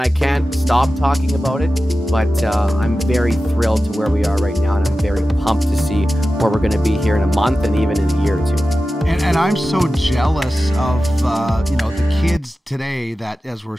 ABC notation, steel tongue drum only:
X:1
M:4/4
L:1/16
Q:"Swing 16ths" 1/4=97
K:Dm
V:1 name="Steel tongue drum"
z D C2 C4 A, z C A F3 d- | d D C2 C4 A, z C A F3 d | z D C2 C4 A, z C A F3 d- | d D C2 C4 A, z A D G A C C |
z16 |]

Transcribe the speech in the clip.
I can't stop talking about it but uh, I'm very thrilled to where we are right now, and I'm very pumped to see where we're going to be here in a month and even in a year or two. And, and I'm so jealous of uh, you know the kids today that as we're